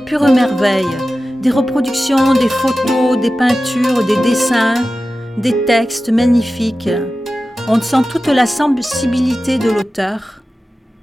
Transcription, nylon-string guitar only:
0.00 0.21 C3 medium
0.21 0.74 C4 soft
0.21 0.75 D#4 soft
0.21 0.75 F#4 medium
0.86 1.51 C3 medium
1.51 2.05 C4 soft
1.51 2.05 D#4 soft
1.51 2.06 F#4 medium
2.18 2.82 F2 medium
2.83 3.37 A3 soft
2.83 3.37 C4 soft
2.83 3.38 F4 medium
3.49 4.14 C3 medium
4.16 4.69 A3 soft
4.16 4.69 C4 soft
4.16 4.70 F4 medium
4.82 5.47 A#2 medium
5.49 6.03 A#3 soft
5.49 6.03 C#4 soft
5.49 6.03 G#4 medium
6.17 6.84 F2 medium
6.85 7.41 A#3 soft
6.85 7.41 C#4 soft
6.85 7.41 G#4 soft
7.57 8.22 A#2 soft
8.25 8.79 A#3 soft
8.25 8.79 C#4 soft
8.25 8.79 F4 soft
8.92 9.57 F2 medium
9.59 9.82 A#3 soft
9.59 9.82 C#4 soft
9.59 9.82 F4 soft

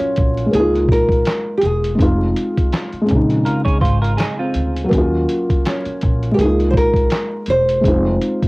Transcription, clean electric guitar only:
3.45 3.65 F4 medium
3.45 3.64 A#4 medium
3.65 3.81 G#4 medium
3.65 3.80 C#5 medium
3.81 4.01 F4 medium
3.81 4.01 C5 medium
4.02 4.17 F4 medium
4.02 4.17 A#4 medium
4.17 4.37 D#4 medium
4.17 4.37 G#4 medium
4.39 4.89 C4 medium
4.39 4.89 F4 medium

